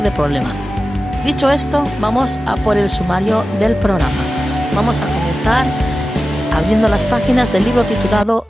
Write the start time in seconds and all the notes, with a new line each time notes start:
Already playing: G2 D3 G3 F#5
0.05 B1 B3 D4 B4, kick, ride
0.09 G3
0.40 G1 D3 G3 B3 D4 B4 G5, snare, ride
0.77 G2 G3 B3 D4 F#5, kick, ride
0.95 kick
1.13 D2 D3 A3 C4 F#4 A4, kick, ride
1.49 D2 C4 F#4, ride
1.53 A3
1.84 A1 D3 A3 C4 F#4, snare, ride
1.89 A4
2.20 D2 A3 C4 F#4, ride
2.56 D2 D3 A3 C4 F#4, kick, ride
2.60 A4
2.92 D2 A3 C4 F#4 A4, kick, ride
3.28 G2 D3 A3 C4 F#4 A4 D5, snare, ride
3.65 A3 C4 F#4, kick, ride
3.82 kick
4.00 D2 D3 A3 C4 D4 F#4 A4 F#5, kick, crash
4.36 D2 C4 F#4 A4, crash
4.71 D2 D3 C4 F#4 A4, snare, crash
5.07 D2 D3 A3 D4 F#4 A4 A5, crash
5.11 C4
5.27 snare
5.43 D2 D3 C4 F#4 A4 F#5, kick, crash
5.80 D2 C4 F#4 A4, kick, crash
6.15 D2 D3 A3 C4 D4 F#4 A4 E5, snare, crash
6.51 D2 F#4 A4, kick, crash
6.55 C4
6.86 G1 G2 D3 G3 B3 D4 D5, kick, crash
6.90 B4
7.22 G1 B3 D4 B4, crash
7.57 G1 G3 B3 D4, snare, crash
7.61 B4
7.93 G1 G2 D3 G3 B3 D4 B4, crash
8.13 snare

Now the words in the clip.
de problema. Dicho esto, vamos a por el sumario del programa. Vamos a comenzar abriendo las páginas del libro titulado